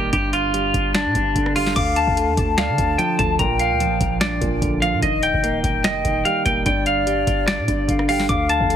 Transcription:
Already playing: D#1 D#3 G3 A#3 D#5
0.13 G1 G2 G4, kick, closed hi-hat
0.33 F4, closed hi-hat
0.54 G3, closed hi-hat
0.74 G1, kick, closed hi-hat
0.94 D4, finger snap, snare, closed hi-hat
1.05 A#2
1.15 G1 G2, kick, closed hi-hat
1.35 G1 D3, kick, closed hi-hat
1.46 cross-stick
1.56 G3 F4, open hi-hat
1.67 snare
1.76 D2 D3 F5 D6, kick, closed hi-hat, crash
1.96 A5, closed hi-hat
2.07 D2, kick
2.17 A3, closed hi-hat
2.28 D#2
2.37 D2 A5, kick, closed hi-hat
2.58 D5 F5, finger snap, snare, closed hi-hat
2.69 D3
2.78 D2 D3, kick, closed hi-hat
2.98 F3 G5, closed hi-hat
3.19 D2 A3 A5, kick, closed hi-hat
3.39 A#1 A#2 G5 A#5, kick, closed hi-hat
3.59 F5, closed hi-hat
3.70 D2
3.80 F3, closed hi-hat
3.85 A#1
4.01 A#1, kick, closed hi-hat
4.21 D4 D5, finger snap, snare, closed hi-hat
4.41 A#1 A#2, kick, closed hi-hat
4.62 A#1 D3, kick, closed hi-hat
4.82 F3 F5, closed hi-hat
4.93 A#2
5.02 D#1 D#3 D#5, kick, closed hi-hat
5.23 G5, closed hi-hat
5.34 D#1, kick
5.43 A#3, closed hi-hat
5.64 D#1 G5, kick, closed hi-hat
5.84 F1 D#5, finger snap, snare, closed hi-hat
6.04 D#1 D#3, kick, closed hi-hat
6.25 G3 F5, closed hi-hat
6.46 D#1 A#3 G5, kick, closed hi-hat
6.66 G1 G2 D5 G5, kick, closed hi-hat
6.86 F5, closed hi-hat
7.07 G3, closed hi-hat
7.27 G1, kick, closed hi-hat
7.48 D4 D5, finger snap, snare, closed hi-hat
7.58 A#2
7.68 G1 G2, kick, closed hi-hat
7.88 G1 D3 F5, kick, closed hi-hat
7.99 cross-stick
8.09 G3 F5 G5, open hi-hat
8.20 snare
8.29 D2 D3 F3 D4 A4 F5 D6, kick, closed hi-hat
8.49 A5, closed hi-hat
8.60 D2, kick
8.70 A3, closed hi-hat

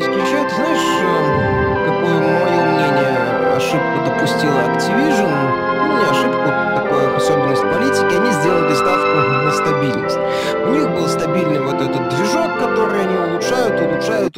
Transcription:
Already playing: C2 E3 C4 G4 C5 B5 D6 G6
0.19 A5 C6
0.57 E1 E2 G3 E4
0.98 A4
1.36 G4
1.74 B4 G5 B5
2.14 C5 F5 A5
2.92 C5
3.30 B4 E5 G5
3.68 E1 E2 E3 A#3 C4 E4 A#4 C5 E5 G6
4.07 G3 A#3 G4 A4 C5
4.45 E3 C4 E4 G4 A#4 E5 G5
4.87 G3 A#3 G4 C5
5.27 F1 F2 F3 G#3 C4 F4 G#4 G#5 C6 F6
5.68 G#3 F4 G4 C5
6.07 F3 C4 G#4
6.46 G#3 F4 C5 F5 G#5
6.84 G1 G2 D3 G3 B3 G4 B4 D5 G5 D6
7.25 G3 D4 B4
7.62 D3 B3 G4 B4 G5 B5
8.05 G3 D4 B4
8.45 D3 B3 G4 B4 C6 E6
8.85 G3 D4 B4
9.26 D3 B3 G4
9.65 G3 D4 B4 B5 D6
10.02 E1 E2 E3 C4 G4 B4 C5 D5 E6
10.42 G3 E4 A4 C5
10.82 E3 C4 G4 C5 E5
11.26 G3 E4 C5
11.68 F1 F2 E3 F3 C4 F4 A4 F5 A5
12.11 F3 A3 E4 C5
12.52 G1 G2 G3 B3 F4 A4 B4 D6
12.96 F3 A3 D4 G4 D5 F5
13.39 C2 C3 E3 G3 C4 G4 B4 C5 D5 G6
13.83 E3 G3 E4 C5

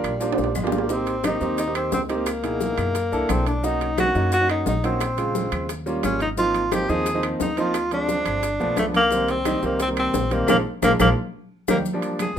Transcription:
Already playing: G3 A#3 D4 F4 A#4
0.04 A#1, high conga, high timbale, claves, maracas
0.20 A#3 D4 F4 G4, high conga, high timbale, maracas
0.32 high timbale
0.38 A#1, low bongo, high conga, maracas
0.44 high timbale
0.55 G#1 G#3, high conga, low timbale, claves, maracas
0.63 A#3 D4 F4 G4, low timbale
0.72 A#3, low bongo, maracas
0.78 low timbale
0.89 A#3 C4 D#4 G4, high bongo, high conga, maracas
1.06 high bongo, high conga, high timbale, maracas
1.24 A#3 C4 D#4 G4, high bongo, high conga, high timbale, low timbale, claves, maracas
1.41 D#2 A#3 C4 D#4 G4, high bongo, high conga, maracas
1.58 D#4, high bongo, high conga, high timbale, maracas
1.67 A#3 C4 D#4 G4
1.75 C4, high bongo, high conga, high timbale, claves, maracas
1.92 C#2 C4, high bongo, low bongo, high conga, low timbale, maracas
2.09 A#3 C4 D#4 G4, high conga, high timbale, maracas
2.26 high bongo, high conga, high timbale, claves, maracas
2.43 B2 D#4 E4 G#4, high bongo, high conga, high timbale, maracas
2.60 high bongo, high conga, low timbale, maracas
2.78 F#2, high bongo, high conga, high timbale, claves, maracas
2.95 high bongo, high conga, high timbale, maracas
3.12 C2 A#3 D4 E4 A4, high bongo, high conga, maracas
3.29 B1 C4, high bongo, low bongo, high conga, high timbale, low timbale, claves, maracas
3.46 D4, high conga, high timbale, maracas
3.63 A#3 C#4 D#4 F#4, high bongo, high conga, maracas
3.81 high bongo, high conga, high timbale, maracas
3.98 A#3 C#4 D#4 F#4, high bongo, high conga, high timbale, low timbale, claves, maracas
4.14 F#2 A#3 C#4 D#4 F#4, high bongo, high conga, maracas
4.32 F#4, high bongo, high conga, high timbale, maracas
4.41 A#3 C#4 D#4 F#4
4.49 D#4, high bongo, high timbale, claves, maracas
4.66 A#1 D#4, high bongo, low bongo, high conga, low timbale, maracas
4.83 A#3 C4 C#4 D#4 F#4, high conga, high timbale, maracas
5.00 high bongo, high conga, high timbale, claves, maracas
5.17 C#3 G#3 C4 F4, high bongo, high conga, high timbale, maracas
5.35 high bongo, high conga, low timbale, maracas
5.52 D#2, high bongo, high conga, high timbale, claves, maracas
5.69 high bongo, high conga, high timbale, maracas
5.86 G3 A#3 C#4 F4, high bongo, high conga, maracas
6.03 G#1 C#4, high bongo, low bongo, high conga, high timbale, low timbale, claves, maracas
6.20 D#4, high conga, high timbale, maracas
6.37 F3 A#3 C4 D#4 F4, high bongo, high conga, maracas
6.54 high bongo, high conga, high timbale, maracas
6.72 F3 A#3 C4 D#4 G4, high bongo, high conga, high timbale, low timbale, claves, maracas
6.88 D#2 F3 A#3 C4 D#4 G#4, high bongo, high conga, maracas
7.06 high bongo, high conga, high timbale, maracas
7.14 F3 A#3 C4 D#4
7.23 high bongo, high conga, high timbale, claves, maracas
7.40 D2 D#4, high bongo, low bongo, high conga, low timbale, maracas
7.57 F3 A#3 C4 D#4 F4, high conga, high timbale, maracas
7.74 high bongo, high conga, high timbale, claves, maracas
7.91 F3 G#3 C4 D4, high bongo, high conga, high timbale, maracas
8.08 high bongo, high conga, low timbale, maracas
8.26 G1, high bongo, high conga, high timbale, claves, maracas
8.43 high bongo, high conga, high timbale, maracas
8.60 B1 F3 A3 B3 D4, high bongo, high conga, maracas
8.77 C2 A3, high bongo, low bongo, high conga, high timbale, low timbale, claves, maracas
8.94 A#3, high conga, high timbale, maracas
9.11 D#3 G3 A#3 C4, high bongo, high conga, maracas
9.28 C4, high bongo, high conga, high timbale, maracas
9.45 D#3 G3 A#3 D#4, high bongo, high conga, high timbale, low timbale, claves, maracas
9.62 C2 D#3 G3 A#3 C4, high bongo, high conga, maracas
9.80 C4, high bongo, high conga, high timbale, maracas
9.88 D#3 G3 A#3 C4
9.97 C4, high bongo, high conga, high timbale, claves, maracas
10.14 A#1, high bongo, low bongo, high conga, low timbale, maracas
10.31 D#3 G3 A#3 C4, high conga, high timbale, maracas
10.48 A#1 F3 G#3 A#3, high bongo, high conga, high timbale, claves, maracas
10.82 A#1 F3 G#3 A#3, high bongo, high conga, high timbale, claves, maracas
11.00 A#1 F3 G#3 A#3, high bongo, high conga, high timbale, claves, maracas
11.68 D#2 D#3 G3 A#3, high bongo, high conga, high timbale, claves, maracas
11.85 high conga, maracas
11.93 F3 G3 A#3 D4
12.02 high conga, high timbale, maracas
12.19 G#4, high conga, high timbale, low timbale, claves, maracas

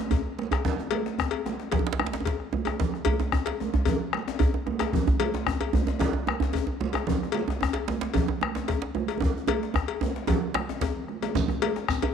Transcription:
0.11 bombo low, cowbell, djembe bass
0.39 bombo rim, high conga
0.51 bombo rim, cowbell, djembe slap, djembe bass
0.65 bombo low, low conga, djembe bass
0.79 djembe slap, high conga, djembe tone
0.91 bombo rim, cowbell, djembe slap, high conga
1.06 djembe slap
1.19 bombo rim, bombo low, djembe bass
1.31 cowbell, djembe slap
1.46 bombo rim, djembe slap, djembe tone, high conga
1.60 djembe slap
1.72 bombo low, cowbell, djembe slap, high conga, djembe bass, low conga
1.79 djembe tone
1.86 bombo rim, djembe slap
1.93 djembe slap
1.99 bombo rim, djembe tone, high conga
2.06 djembe slap
2.13 djembe slap, djembe tone, high conga
2.20 djembe tone
2.25 bombo low, cowbell, djembe slap, djembe bass
2.40 bombo rim, high conga
2.53 djembe tone, high conga
2.65 bombo rim, cowbell, djembe slap, djembe tone, high conga
2.80 bombo low, djembe slap, low conga, djembe bass
2.94 bombo rim, djembe tone
3.05 bombo rim, cowbell, high conga, djembe bass
3.20 bombo rim, djembe slap, djembe tone
3.32 bombo rim, bombo low, djembe tone, djembe bass
3.46 bombo rim, cowbell, djembe slap, high conga
3.60 djembe tone, high conga
3.74 djembe slap, high conga, djembe bass
3.85 bombo low, cowbell, djembe bass, low conga
4.01 djembe slap
4.13 bombo rim, high conga
4.28 djembe slap, djembe tone
4.39 bombo low, cowbell, djembe bass
4.54 djembe tone
4.67 bombo rim, djembe tone, high conga
4.79 bombo rim, cowbell, djembe slap, djembe tone
4.93 bombo low, djembe tone, low conga, djembe bass
5.07 bombo rim, djembe tone, djembe bass
5.20 bombo rim, cowbell, djembe tone, high conga
5.34 djembe slap, djembe tone
5.47 bombo rim, bombo low, djembe tone, djembe bass
5.61 bombo rim, cowbell, djembe tone, high conga
5.73 high conga, djembe tone, djembe bass
5.87 djembe slap, djembe tone, high conga
5.99 bombo low, cowbell, djembe tone, low conga, djembe bass
6.13 djembe slap, djembe tone
6.27 bombo rim, djembe tone, high conga
6.40 djembe slap, djembe tone, djembe bass
6.53 bombo low, cowbell, djembe tone, djembe bass
6.67 djembe tone
6.81 djembe tone, high conga
6.93 bombo rim, cowbell, djembe slap, djembe tone
7.07 bombo low, low conga, djembe bass
7.23 bombo rim, djembe tone
7.32 bombo rim, cowbell, high conga
7.48 bombo rim, djembe slap, djembe tone
7.61 bombo rim, bombo low, djembe tone, djembe bass
7.73 bombo rim, cowbell, djembe slap, high conga
7.88 djembe slap, high conga, djembe tone
8.01 djembe slap, high conga
8.03 djembe slap
8.14 bombo low, cowbell, djembe tone, low conga, djembe bass
8.28 djembe slap, djembe tone
8.41 bombo rim, high conga, djembe tone
8.55 djembe slap, djembe tone
8.68 bombo low, cowbell, djembe slap, djembe bass
8.82 djembe slap
8.95 bombo rim, djembe tone, high conga
9.08 cowbell, djembe slap
9.20 bombo low, djembe tone, high conga, low conga, djembe bass
9.37 djembe tone
9.48 cowbell, djembe slap, djembe tone, high conga
9.63 djembe slap, high conga
9.74 bombo rim, bombo low, djembe slap, djembe tone, djembe bass
9.88 cowbell, djembe slap, high conga
10.01 djembe tone, high conga
10.03 djembe tone
10.16 djembe slap, high conga
10.27 bombo rim, bombo low, cowbell, djembe tone, djembe bass, low conga
10.54 bombo rim, djembe slap, high conga
10.69 bombo rim, djembe slap, djembe tone
10.81 bombo low, cowbell, djembe slap, djembe bass
10.96 low conga
11.08 bombo rim, high conga
11.22 cowbell, djembe slap, high conga
11.35 bombo low, djembe tone, djembe bass, low conga, shekere
11.48 bombo rim, djembe tone
11.62 bombo rim, cowbell, high conga
11.76 bombo rim, djembe slap
11.88 bombo rim, bombo low, djembe bass, shekere
12.02 bombo rim, cowbell, high conga, djembe tone

